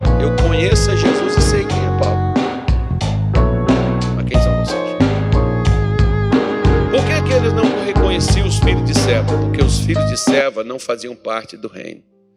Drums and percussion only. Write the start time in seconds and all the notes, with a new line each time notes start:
0.05 kick, shaker
0.38 kick, closed hi-hat
0.72 kick, shaker
1.05 snare, closed hi-hat
1.37 kick, snare, closed hi-hat, shaker
1.70 closed hi-hat
2.03 shaker
2.36 snare, closed hi-hat
2.68 kick, shaker
3.01 closed hi-hat
3.35 kick, shaker
3.69 snare, closed hi-hat
4.01 closed hi-hat, shaker
4.34 kick, closed hi-hat
4.68 closed hi-hat, shaker
5.00 snare, closed hi-hat
5.32 kick, shaker
5.65 kick, closed hi-hat
5.99 kick, shaker
6.32 snare, closed hi-hat
6.65 kick, snare, closed hi-hat, shaker
6.98 closed hi-hat
7.31 closed hi-hat, shaker
7.63 snare, closed hi-hat
7.96 kick, shaker
8.28 kick, closed hi-hat
8.62 kick, shaker
8.96 snare, closed hi-hat
9.28 closed hi-hat, shaker
9.61 kick, closed hi-hat
9.94 shaker
10.27 snare, closed hi-hat